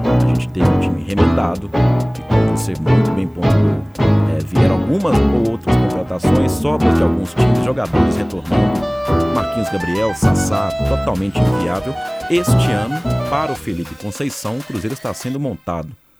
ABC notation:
X:1
M:4/4
L:1/16
Q:1/4=106
K:E
V:1 name="Bandoneon"
z16 | z16 | z16 | z12 z2 =d2- |
[K:Em] d2 e2 g a b g f f e4 z2 | ^d B B d f e f d e f g f e =d e f |]
V:2 name="String section"
[CDB]2 z2 [CDB]2 z2 [=DEG]2 z2 [DEG]2 z2 | [CEA]2 z2 [CEA]2 z2 [CEG]2 z2 [CEG]2 z2 | [A,FG]2 z2 [A,FG]2 z2 [B,DF]2 z2 [B,DF]2 z2 | [G,EF]2 z2 [G,EF]2 z2 [G,EF]2 z2 [G,EF]2 z2 |
[K:Em] z16 | z16 |]
V:3 name="Grand piano" clef=bass
[B,,,B,,D,B,CF]2 z2 [F,,,F,,D,B,CF]2 z2 [E,,E,B,=DG]2 z2 [B,,,B,,E,B,DG]2 z2 | [A,,,A,,E,A,CA]2 z2 [E,,,E,,E,A,CA]2 z2 [G,,,G,,E,G,CG]2 z2 [G,,,G,,E,G,CG]2 z2 | [F,,F,A,CG]2 z2 [C,,C,F,A,CG]2 z2 [B,,,B,,D,F,B,F]2 z2 [F,,,F,,D,F,B,F]2 z/2 C,,/2 =D,,/2 ^D,,/2 | [E,,E,G,B,F]2 z2 [B,,,B,,E,G,B,F]2 z2 [E,,E,G,B,F]2 z2 [B,,,B,,E,G,B,F]2 z2 |
[K:Em] [E,,E,B,DG]2 z6 [F,,E,F,^A,^CF]2 z2 [^C,,^C,]2 z2 | [B,,,B,,^D,A,B,F]2 z6 [B,,,B,,E,G,B,G]2 z2 [B,,,B,,]2 z2 |]
V:4 name="Double bass" clef=bass
B,,,2 z2 F,,,2 z2 E,,2 z2 B,,,2 z2 | A,,,2 z2 E,,,2 z2 G,,,2 z2 G,,,2 z2 | F,,,2 z2 C,,2 z2 B,,,2 z2 F,,,2 =D,,2 | E,,2 z2 B,,,2 z2 E,,2 z2 B,,,2 z2 |
[K:Em] E,,2 z6 F,,,2 z2 ^C,,2 z2 | B,,,2 z6 B,,,2 z2 B,,,2 z2 |]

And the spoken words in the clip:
A gente teve um time remendado, que como você muito bem pontuou, é, vieram algumas ou outras contratações, sobras de alguns times, jogadores retornando, Marquinhos Gabriel, Sassá, totalmente inviável. Este ano, para o Felipe Conceição, o Cruzeiro está sendo montado.